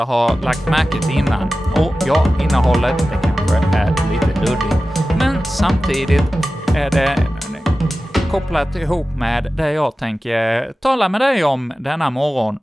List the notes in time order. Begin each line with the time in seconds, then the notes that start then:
0.28 F#1 F#3 A4, kick, high woodblock
0.43 mid tom
0.53 open hi-hat
0.67 E3
0.78 kick, open hi-hat
0.92 F#3, high conga, high woodblock
1.02 mid tom, open hi-hat
1.16 F#1 G#3
1.27 kick
1.41 F#3
1.51 open hi-hat, high woodblock
1.66 F#1
1.76 E3, kick, high conga
1.90 E1
2.01 F#3, open hi-hat
2.15 C#2, high woodblock
2.25 G#3, kick
2.39 mid tom
2.50 F#3, open hi-hat
2.64 high conga
2.74 kick, open hi-hat, high woodblock
2.88 E3
2.99 kick, mid tom, open hi-hat
3.13 F#1 F#3
3.24 kick
3.38 F#2 G#3, high woodblock
3.48 C#2, open hi-hat, high conga
3.62 F#2 F#3
3.73 kick
3.87 E1, mid tom
3.97 A1 E3, open hi-hat, high woodblock
4.22 F#1 F#3, kick
4.36 mid tom, high conga
4.46 G#3, open hi-hat
4.61 high woodblock
4.71 F#3, kick, open hi-hat
4.96 mid tom, open hi-hat
5.10 F#1 E3
5.20 kick, high conga, high woodblock
5.34 F#3
5.45 open hi-hat
5.59 F#1 G#3
5.69 kick
5.84 E1 F#3, high woodblock
5.94 open hi-hat
6.08 C#2, high conga
6.19 kick
6.33 mid tom
6.43 open hi-hat, high woodblock
6.68 kick, open hi-hat
6.92 kick, mid tom, open hi-hat, high conga
7.06 high woodblock
7.17 kick
7.42 open hi-hat
7.66 kick, high woodblock
7.80 mid tom, high conga
7.91 open hi-hat
8.15 F#1 F#3, snare, clap, floor tom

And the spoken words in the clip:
har lagt märke till innan. Och ja, innehållet, det kanske är lite luddigt, men samtidigt är det kopplat ihop med det jag tänker tala med dig om denna morgon.